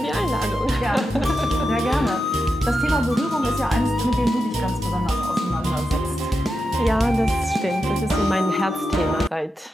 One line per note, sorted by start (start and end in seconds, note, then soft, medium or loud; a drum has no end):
0.00 1.49 G#3 medium
0.00 1.19 A#3 medium
0.00 3.67 C4 medium
0.00 1.20 D#4 medium
0.00 1.20 G#4 medium
0.00 1.20 A#4 medium
0.00 3.67 A#4 medium
0.00 1.20 C5 medium
0.00 0.14 A#5 loud
0.00 muted clean electric guitar stroke soft
0.00 closed hi-hat soft
0.13 0.36 A#1 medium
0.13 0.29 C4 medium
0.13 0.27 G4 medium
0.13 0.26 A#4 medium
0.13 0.93 C6 loud
0.13 closed hi-hat medium
0.27 muted clean electric guitar stroke soft
0.27 closed hi-hat medium
0.41 0.64 G#1 loud
0.41 0.50 D#4 medium
0.41 0.50 G4 medium
0.41 0.50 C5 loud
0.41 muted clean electric guitar stroke soft
0.41 closed hi-hat loud
0.55 muted clean electric guitar stroke soft
0.68 0.91 C2 medium
0.68 0.84 C4 medium
0.68 0.81 G4 medium
0.68 0.81 A#4 loud
0.68 kick loud
0.68 snare soft
0.68 closed hi-hat medium
0.82 1.00 D#4 medium
0.82 1.00 G4 medium
0.82 1.00 C5 loud
0.82 muted clean electric guitar stroke soft
0.82 closed hi-hat soft
0.96 muted clean electric guitar stroke soft
0.96 snare loud
1.09 1.21 G#1 loud
1.09 muted clean electric guitar stroke soft
1.09 closed hi-hat soft
1.22 1.35 C#2 medium
1.22 1.48 A#3 soft
1.22 1.38 C4 medium
1.22 1.49 D#4 soft
1.22 1.36 G4 medium
1.22 1.50 G4 soft
1.22 1.52 G#4 soft
1.22 1.35 A#4 medium
1.22 1.51 C5 medium
1.22 2.09 D6 loud
1.22 kick medium
1.22 open hi-hat medium
1.36 1.49 D2 medium
1.36 muted clean electric guitar stroke soft
1.36 snare soft
1.36 closed hi-hat medium
1.50 1.85 D#2 loud
1.50 3.69 D#3 medium
1.50 3.66 A#3 medium
1.50 3.69 A#3 medium
1.50 1.66 C4 medium
1.50 3.67 D#4 medium
1.50 3.69 F4 medium
1.50 3.67 F4 medium
1.50 1.63 G4 medium
1.50 3.67 G4 medium
1.50 1.63 A#4 loud
1.50 3.68 C5 medium
1.50 kick loud
1.50 closed hi-hat medium
1.64 muted clean electric guitar stroke medium
1.78 1.90 C4 medium
1.78 1.91 G4 medium
1.78 1.90 A#4 medium
1.78 closed hi-hat medium
1.91 2.04 D2 medium
1.91 2.05 C4 medium
1.91 2.04 G4 medium
1.91 2.04 A#4 medium
1.91 kick medium
1.91 snare soft
1.91 closed hi-hat medium
2.07 2.61 D#6 loud
2.07 snare loud
2.20 muted clean electric guitar stroke soft
2.33 2.57 D#2 medium
2.33 2.49 C4 medium
2.33 2.46 G4 medium
2.33 2.46 A#4 medium
2.33 closed hi-hat medium
2.47 muted clean electric guitar stroke soft
2.47 kick medium
2.47 closed hi-hat medium
2.61 2.84 C2 loud
2.61 3.06 F6 loud
2.61 muted clean electric guitar stroke soft
2.61 kick loud
2.61 closed hi-hat medium
2.74 muted clean electric guitar stroke medium
2.87 3.11 D#2 medium
2.87 3.03 C4 medium
2.87 3.02 G4 medium
2.87 3.00 A#4 medium
2.87 kick medium
2.87 closed hi-hat medium
3.02 muted clean electric guitar stroke soft
3.02 closed hi-hat medium
3.10 3.18 D6 medium
3.16 3.72 D#6 loud
3.16 muted clean electric guitar stroke soft
3.16 snare loud
3.30 muted clean electric guitar stroke soft
3.30 snare soft
3.30 closed hi-hat soft
3.43 3.66 G1 medium
3.43 3.59 C4 medium
3.43 3.57 G4 medium
3.43 3.56 A#4 medium
3.43 closed hi-hat medium
3.57 muted clean electric guitar stroke medium
3.57 closed hi-hat medium
3.70 4.05 G#1 loud
3.70 5.87 G#3 medium
3.70 5.88 G#3 medium
3.70 5.88 B3 medium
3.70 5.87 B3 medium
3.70 3.86 B3 medium
3.70 5.87 D#4 medium
3.70 3.85 D#4 medium
3.70 5.87 G#4 medium
3.70 3.84 A#4 medium
3.70 5.88 B4 medium
3.70 4.00 A#5 medium
3.70 kick loud
3.70 closed hi-hat medium
3.85 muted clean electric guitar stroke soft
3.85 closed hi-hat soft
3.98 4.10 B3 medium
3.98 4.11 D#4 medium
3.98 4.11 A#4 medium
3.98 4.53 B5 loud
3.98 closed hi-hat medium
4.12 4.24 B1 loud
4.12 4.25 B3 medium
4.12 4.25 D#4 medium
4.12 4.24 A#4 medium
4.12 kick medium
4.12 closed hi-hat medium
4.27 snare loud
4.41 muted clean electric guitar stroke soft
4.41 closed hi-hat soft
4.54 4.77 A#1 medium
4.54 4.69 B3 medium
4.54 4.68 D#4 medium
4.54 4.67 A#4 medium
4.54 4.79 A#5 medium
4.54 closed hi-hat medium
4.68 muted clean electric guitar stroke soft
4.68 closed hi-hat medium
4.81 5.04 G#1 loud
4.81 5.07 B5 loud
4.81 muted clean electric guitar stroke soft
4.81 closed hi-hat medium
4.96 muted clean electric guitar stroke soft
5.09 5.24 B3 medium
5.09 5.22 D#4 medium
5.09 5.21 A#4 medium
5.09 5.60 D#6 loud
5.09 kick medium
5.09 snare soft
5.09 closed hi-hat medium
5.23 muted clean electric guitar stroke soft
5.23 closed hi-hat medium
5.36 muted clean electric guitar stroke soft
5.36 snare loud
5.50 5.61 B1 medium
5.50 muted clean electric guitar stroke soft
5.64 5.75 C#2 loud
5.64 5.79 B3 medium
5.64 5.78 D#4 loud
5.64 5.77 A#4 loud
5.64 6.15 C6 medium
5.64 closed hi-hat medium
5.77 5.89 D2 medium
5.77 muted clean electric guitar stroke soft
5.77 snare soft
5.77 closed hi-hat medium
5.90 6.25 D#2 loud
5.90 9.27 D#3 medium
5.90 7.79 A#3 medium
5.90 7.79 C#4 medium
5.90 6.06 C#4 medium
5.90 8.09 C#4 medium
5.90 8.08 F4 medium
5.90 7.79 F4 medium
5.90 5.98 F#4 medium
5.90 9.27 G4 medium
5.90 6.05 G4 medium
5.90 8.09 C5 medium
5.90 6.04 C5 medium
5.90 7.80 C5 medium
5.90 kick loud
5.90 closed hi-hat medium
5.98 7.82 G4 medium
6.05 muted clean electric guitar stroke soft
6.05 closed hi-hat soft
6.18 6.31 C#4 medium
6.18 6.31 G4 medium
6.18 6.31 C5 medium
6.18 closed hi-hat medium
6.32 6.43 C#2 medium
6.32 6.44 C#4 medium
6.32 6.44 G4 medium
6.32 6.44 C5 medium
6.32 kick medium
6.32 snare soft
6.32 closed hi-hat medium
6.46 7.04 A#5 loud
6.46 snare loud
6.59 muted clean electric guitar stroke soft
6.59 closed hi-hat soft
6.72 6.96 D#2 medium
6.72 6.89 C#4 medium
6.72 6.87 G4 medium
6.72 6.86 C5 loud
6.72 closed hi-hat medium
6.87 muted clean electric guitar stroke medium
6.87 kick loud
6.87 closed hi-hat medium
7.01 7.28 C2 medium
7.01 8.11 G5 loud
7.01 muted clean electric guitar stroke medium
7.01 kick loud
7.01 closed hi-hat medium
7.14 muted clean electric guitar stroke soft
7.14 closed hi-hat soft
7.28 7.51 D#2 medium
7.28 7.44 C#4 medium
7.28 7.42 G4 medium
7.28 7.41 C5 medium
7.28 kick medium
7.28 snare soft
7.28 closed hi-hat medium
7.42 muted clean electric guitar stroke soft
7.42 closed hi-hat soft
7.55 muted clean electric guitar stroke soft
7.55 snare loud
7.69 muted clean electric guitar stroke soft
7.69 snare soft
7.82 8.05 D2 medium
7.82 8.10 A#3 medium
7.82 7.98 C#4 medium
7.82 8.11 C#4 medium
7.82 8.10 F4 medium
7.82 8.10 G4 medium
7.82 7.97 G4 medium
7.82 8.11 C5 medium
7.82 7.96 C5 loud
7.82 closed hi-hat medium
7.96 muted clean electric guitar stroke soft
7.96 closed hi-hat medium
8.10 8.29 D#2 loud
8.10 8.29 D4 loud
8.10 9.27 D4 medium
8.10 8.29 D#4 loud
8.10 8.24 F4 loud
8.10 8.29 F4 loud
8.10 9.27 F4 medium
8.10 8.24 G4 loud
8.10 8.29 G4 loud
8.10 8.30 G4 loud
8.10 8.24 A#4 loud
8.10 8.30 A#4 loud
8.10 8.30 D5 loud
8.10 8.59 D#6 loud
8.10 kick loud
8.10 snare loud
8.10 crash medium
8.59 8.68 D#6 medium
8.67 8.97 D6 loud
8.92 9.12 D#2 loud
8.92 9.11 D4 loud
8.92 9.12 D#4 loud
8.92 9.11 F4 loud
8.92 9.07 F4 loud
8.92 9.12 F4 loud
8.92 9.07 G4 medium
8.92 9.12 G4 loud
8.92 9.07 A#4 loud
8.92 9.13 A#4 loud
8.92 9.12 D5 loud
8.92 9.27 D#6 loud
8.92 kick loud
8.92 snare loud
9.19 9.27 D#2 loud
9.19 9.27 D4 loud
9.19 9.27 D#4 loud
9.19 9.27 F4 loud
9.19 9.27 F4 medium
9.19 9.27 G4 loud
9.19 9.27 A#4 medium
9.19 9.27 D5 loud
9.19 kick loud
9.19 snare loud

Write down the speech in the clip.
die Einladung. ja, sehr gerne. Das Thema Berührung ist ja eins, mit dem du dich ganz besonders auseinandersetzt. Ja, das stimmt. Das ist so mein Herzthema seit